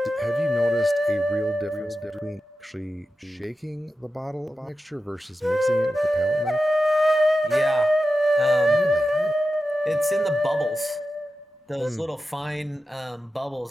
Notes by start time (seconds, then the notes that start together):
Already playing: C5
0.18 D5
5.42 C5
5.94 D5
6.46 G5
6.50 D#5
7.51 D#5
8.03 D5
9.08 D#5
9.53 D#5
9.61 D5
11.79 C5